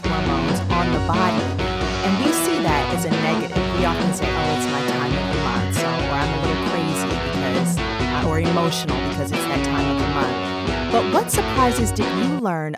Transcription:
<<
  \new Staff \with { instrumentName = "Transistor combo organ" } { \time 4/4 \key fis \mixolydian \tempo 4 = 135 <fis' ais' cis''>8 <fis' ais' cis''>8 <fis' ais' cis''>8 <fis' ais' cis''>8 <fis' ais' cis''>8 <fis' ais' cis''>8 <fis' ais' dis''>8 <fis' ais' cis''>8 | <fis' ais' cis''>8 <fis' ais' dis''>8 <fis' ais' dis''>8 <fis' ais' cis''>8 <fis' ais' dis''>8 <fis' ais' cis''>8 <fis' ais' cis''>8 <fis' ais' cis''>8 | <fis' ais' cis''>8 <fis' ais' e''>8 <fis' ais' cis''>8 <fis' ais' cis''>8 <fis' ais' cis''>8 <fis' ais' cis''>8 <fis' ais' dis''>8 <fis' ais' dis''>8 | <fis' ais' cis''>8 <fis' ais' cis''>8 <fis' ais' cis''>8 <fis' ais' cis''>8 <fis' ais' cis''>8 <fis' ais' cis''>8 <fis' ais' cis''>8 <fis' ais' e''>8 |
<fis' ais' e''>8 <fis' ais' cis''>8 <fis' ais' cis''>8 <fis' ais' cis''>8 <fis' ais' e''>8 <fis' ais' cis''>8 <fis' ais' cis''>8 <fis' ais' dis''>8 | <fis' ais' cis''>8 <fis' ais' cis''>8 <fis' ais' cis''>8 <fis' ais' cis''>8 <fis' ais' e''>8 <fis' ais' cis''>8 <fis' ais' cis''>8 <fis' ais' cis''>8 | <fis' ais' e''>8 <fis' ais' cis''>8 <fis' ais' dis''>8 <fis' ais' e''>8 <fis' ais' cis''>8 <fis' ais' cis''>8 <fis' ais' cis''>8 <fis' ais' cis''>8 | }
  \new Staff \with { instrumentName = "Distorted electric guitar" } { \clef bass \time 4/4 \key fis \mixolydian <fis, fis>8 <e, e>8 fis,8 <b, b>8 fis,8 <a, a>8 fis,8 <fis, fis>8 | <fis, fis>4 <e e'>4 <b, b>8 r8 <a, a>8 r8 | <fis, fis>8 <e, e>8 fis,8 <b, b>2 <fis, fis>8 | <fis, fis>8 fis,8 <e e'>8 <cis cis'>4 <fis, fis>4. |
<e, e>8 <fis, fis>8 r8 <a, a>8 <b, b>8 fis,8 <fis, fis>8 r8 | <fis, fis>8 fis,8 <e e'>8 <cis cis'>4 <fis, fis>4. | <e, e>8 <fis, fis>8 r8 <a, a>8 <b, b>8 fis,8 <fis, fis>8 r8 | }
  \new DrumStaff \with { instrumentName = "Drums" } \drummode { \time 4/4 <hho bd>8 <hho bd>8 <hho sn>8 <hho bd>8 <hho bd>8 hho8 <hho sn>8 <hho bd>8 | <cymc bd>8 hho8 <hho sn>8 hho8 <hho bd>8 hho8 <hho sn>8 hho8 | <hho bd>8 <hho bd>8 <hho sn>8 <hho bd>8 hho8 hho8 <hho sn>8 <hho bd>8 | <cymc bd>8 hh8 <hh sn>8 <hh bd>8 <hh bd>8 <hh bd>8 <hh sn>8 hh8 |
<hh bd>8 hh8 <hh sn>8 <hh bd>8 <hh bd>8 <hh bd>8 <hh sn>8 hh8 | <hh bd>8 hh8 <hh sn>8 <hh bd>8 <hh bd>8 <hh bd>8 <hh sn>8 hh8 | <hh bd>8 hh8 <hh sn>8 <hh bd>8 <hh bd>8 <hh bd>8 <hh sn>8 hh8 | }
>>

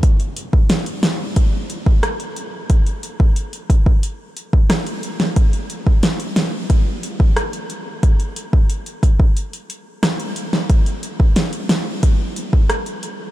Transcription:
\new DrumStaff \with { instrumentName = "Drums" } \drummode { \time 4/4 \tempo 4 = 90 <hh bd>16 hh16 hh16 bd16 <hh sn>16 hh16 <hh sn>8 <hh bd>8 hh16 bd16 <hh ss>16 hh16 hh8 | <hh bd>16 hh16 hh16 bd16 hh16 hh16 <hh bd>16 bd16 hh8 hh16 bd16 <hh ss sn>16 hh16 hh16 sn16 | <hh bd>16 hh16 hh16 bd16 <hh sn>16 hh16 <hh sn>8 <hh bd>8 hh16 bd16 <hh ss>16 hh16 hh8 | <hh bd>16 hh16 hh16 bd16 hh16 hh16 <hh bd>16 bd16 hh16 hh16 hh8 <hh ss sn>16 hh16 hh16 sn16 |
<hh bd>16 hh16 hh16 bd16 <hh sn>16 hh16 <hh sn>8 <hh bd>8 hh16 bd16 <hh ss>16 hh16 hh8 | }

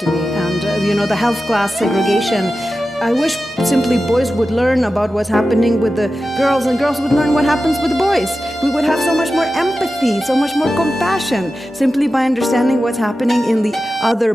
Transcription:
<<
  \new Staff \with { instrumentName = "Violin" } { \time 4/4 \key ees \lydian \tempo 4 = 68 ees''2 g''8 f''8 d''8 ees''8 | f''4 r2 g''8 f''8~ | f''2 a''8 g''8 f''8 g''8 | a''4 r2 bes''8 g''8 | }
  \new Staff \with { instrumentName = "Grand piano" } { \time 4/4 \key ees \lydian <bes ees' f' bes'>2 <bes ees' f' a'>2 | <a c' f' a'>2 <a c' f' g'>2 | <c' d' f' a'>2 <c' d' f' a'>2 | <bes d' g' a'>2 <bes d' g' bes'>2 | }
  \new Staff \with { instrumentName = "Grand piano" } { \clef bass \time 4/4 \key ees \lydian <ees, ees>1 | <f,, f,>1 | <d, d>1 | <g,, g,>1 | }
>>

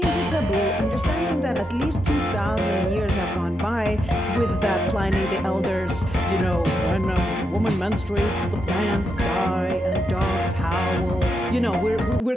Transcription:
<<
  \new Staff \with { instrumentName = "Lead electric guitar" } { \time 4/4 \tempo 4 = 118 f''8 ees''4 des''8 c''4 bes'8 bes'8 | a'8 des''4 ees''4 r4. | f''8 ees''4 des''8 c''4 bes'8 bes'8 | a'8 des''4 c''4 r4. |
r4 bes'4 des''4. ees''8 | f''8 bes'4. r4 f''8 ees''8 | }
  \new Staff \with { instrumentName = "String section" } { \time 4/4 << { <f' c'''>1~ | <f' c'''>1~ | <f' c'''>1~ | <f' c'''>1~ |
<f' c'''>1~ | <f' c'''>1 | } \\ { <a a'>1~ | <a a'>1~ | <a a'>1~ | <a a'>1 |
<des' bes'>1~ | <des' bes'>1 | } >> }
  \new Staff \with { instrumentName = "Overdriven electric guitar" } { \time 4/4 <f a c' f'>8 r8 <f a c' f'>8 r8 <f a c' f'>8 r4. | <f a c' f'>8 r8 <f a c' f'>8 r8 <f a c' f'>8 r4. | <f a c' f'>8 r8 <f a c' f'>8 r8 <f a c' f'>8 r4. | <f a c' f'>8 r8 <f a c' f'>8 r8 <f a c' f'>8 r4. |
<f bes des' f'>8 r8 <f bes des' f'>8 r8 <f bes des' f'>8 r4. | <f bes des' f'>8 r8 <f bes des' f'>8 r8 <f bes des' f'>8 r4. | }
  \new Staff \with { instrumentName = "Synth drone" } { \clef bass \time 4/4 f,1~ | f,1~ | f,1~ | f,1 |
f,1~ | f,1 | }
  \new Staff \with { instrumentName = "Fingered electric bass" } { \clef bass \time 4/4 f,,2 r8 f,8 f,,4 | f,,2 r8 f,8 f,,4 | f,,2 r8 f,8 f,,4 | f,,2 r8 f,8 f,,4 |
f,,2 r8 f,8 f,,4 | f,,2 r8 f,8 f,,4 | }
  \new DrumStaff \with { instrumentName = "Drums" } \drummode { \time 4/4 <cymc bd tomfh>8 toml16 tomfh16 r8 tomfh16 tomfh16 <bd tomfh>4 r8 tomfh16 <tomfh toml>16 | <bd tomfh>8 toml16 tomfh16 r8 tomfh16 tomfh16 <bd tomfh>4 r8 tomfh16 <tomfh toml>16 | <bd tomfh>8 toml16 tomfh16 r8 tomfh16 tomfh16 <bd tomfh>4 r8 tomfh16 <tomfh toml>16 | <bd tomfh>8 <tomfh toml>16 tomfh16 sn16 tomfh16 <tomfh toml>16 tomfh16 <bd tomfh>8. toml16 sn8 tomfh8 |
<bd tomfh>8 toml16 tomfh16 r8 tomfh16 tomfh16 <bd tomfh>4 r8 tomfh16 <tomfh toml>16 | <bd tomfh>8 toml16 tomfh16 r8 tomfh16 tomfh16 <bd tomfh>4 r8 tomfh16 <tomfh toml>16 | }
>>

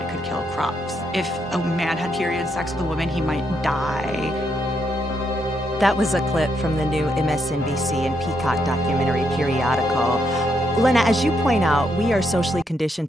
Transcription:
<<
  \new Staff \with { instrumentName = "Violin section" } { \time 4/4 \key f \minor \tempo 4 = 95 f''1 | ees''1~ | ees''1 | f''1~ |
f''1 | }
  \new Staff \with { instrumentName = "Violin section" } { \time 4/4 \key f \minor c''1 | c''1~ | c''1 | c''1~ |
c''1 | }
  \new Staff \with { instrumentName = "Viola section" } { \time 4/4 \key f \minor aes'1 | g'1~ | g'1 | aes'1~ |
aes'1 | }
  \new Staff \with { instrumentName = "Cello section" } { \clef bass \time 4/4 \key f \minor f,1 | c,1~ | c,1 | f,1~ |
f,1 | }
  \new Staff \with { instrumentName = "Harp" } { \clef bass \time 4/4 \key f \minor f,8 f,8 f,8 f,8 f,8 f,8 f,8 f,8 | c8 c8 c8 c8 c8 c8 c8 c8 | c8 c8 c8 c8 c8 c8 c8 c8 | f,8 f,8 f,8 f,8 f,8 f,8 f,8 f,8 |
f,8 f,8 f,8 f,8 f,8 f,8 f,8 f,8 | }
  \new Staff \with { instrumentName = "Double bass section" } { \clef bass \time 4/4 \key f \minor f,,1 | c,1~ | c,1 | f,,1~ |
f,,1 | }
>>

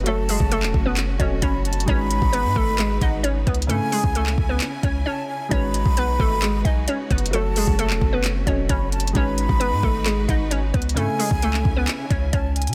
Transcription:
<<
  \new Staff \with { instrumentName = "Flute" } { \time 4/4 \key gis \phrygian \tempo 4 = 132 a''2 r4 b''8 a''8 | b''2~ b''8 fis''8 r4 | gis''2 r4 a''8 gis''8 | b''2~ b''8 gis''8 r4 |
a''2 r4 b''8 a''8 | b''2~ b''8 fis''8 r4 | gis''2 r4 a''8 gis''8 | }
  \new Staff \with { instrumentName = "Felt piano" } { \time 4/4 \key gis \phrygian <fis fis' a' cis''>2~ <fis fis' a' cis''>8 <fis fis' a' dis''>4. | <gis dis' fis' b'>1 | <cis cis' e'>1 | <gis dis' fis' b'>1 |
<fis fis' a' cis''>2~ <fis fis' a' cis''>8 <fis fis' a' dis''>4. | <gis dis' fis' b'>1 | <cis cis' e'>1 | }
  \new Staff \with { instrumentName = "Synth pluck" } { \time 4/4 \key gis \phrygian <a a'>8 <gis gis'>8 <a a'>8. <b b'>16 r8 <cis' cis''>8 <cis' cis''>4 | <cis' cis''>4 <b b'>8 <a a'>8 <gis gis'>8 <dis' dis''>8 <cis' cis''>8 <b b'>8 | <a a'>8 <gis gis'>8 <a a'>8. <b b'>16 r8 <cis' cis''>8 <cis' cis''>4 | <cis' cis''>4 <b b'>8 <a a'>8 <gis gis'>8 <dis' dis''>8 <cis' cis''>8 <b b'>8 |
<a a'>8 <gis gis'>8 <a a'>8. <b b'>16 r8 <cis' cis''>8 <cis' cis''>4 | <cis' cis''>4 <b b'>8 <a a'>8 <gis gis'>8 <dis' dis''>8 <cis' cis''>8 <b b'>8 | <a a'>8 <gis gis'>8 <a a'>8. <b b'>16 r8 <cis' cis''>8 <cis' cis''>4 | }
  \new Staff \with { instrumentName = "String section" } { \time 4/4 \key gis \phrygian << { a1 | <gis dis' b'>1 | <cis cis' gis''>1 | <gis dis' b'>1 |
a1 | <gis dis' b'>1 | <cis cis' gis''>1 | } \\ { <cis' fis'>1~ | <cis' fis'>1 | e'1 | fis'1 |
cis'1 | fis'1 | e'1 | } >> }
  \new Staff \with { instrumentName = "808-style bass" } { \clef bass \time 4/4 \key gis \phrygian fis,,8. fis,,8 e,,16 fis,,4 e,,8 fis,,4 | gis,,8. gis,,8 gis,16 gis,,4 gis,,4 cis,8 | gis,16 r8 cis,8. cis,8 r8 cis,8 r4 | gis,,8. b,,8. gis,,4 b,,8 r8 fis,,8~ |
fis,,8. fis,,8 e,,16 fis,,4 e,,8 fis,,4 | gis,,8. gis,,8 gis,16 gis,,4 gis,,4 cis,8 | gis,16 r8 cis,8. cis,8 r8 cis,8 cis,8. cis16 | }
  \new DrumStaff \with { instrumentName = "Drums" } \drummode { \time 4/4 hh8 hho16 bd16 hh16 hc16 bd8 <hc hh>8 <hh bd>8 \tuplet 3/2 { <hh bd>16 r16 r16 hh16 hh16 hh16 } | <hh bd>8 hh16 bd16 hh8 bd8 <hc hh>8 <hh bd>8 \tuplet 3/2 { hh16 r16 r16 <hh bd>16 hh16 hh16 } | hh8 hho16 bd16 hh16 hc16 bd8 <hc hh>8 <hh bd>8 r4 | <hh bd>8 hh16 bd16 hh8 bd8 <hc hh>8 <hh bd>8 \tuplet 3/2 { hh16 r16 r16 <hh bd>16 hh16 hh16 } |
hh8 hho16 bd16 hh16 hc16 bd8 <hc hh>8 <hh bd>8 \tuplet 3/2 { <hh bd>16 r16 r16 hh16 hh16 hh16 } | <hh bd>8 hh16 bd16 hh8 bd8 <hc hh>8 <hh bd>8 \tuplet 3/2 { hh16 r16 r16 <hh bd>16 hh16 hh16 } | hh8 hho16 bd16 hh16 hc16 bd8 <hc hh>8 <hh bd>8 <hh bd>8 hh32 hh32 hh16 | }
>>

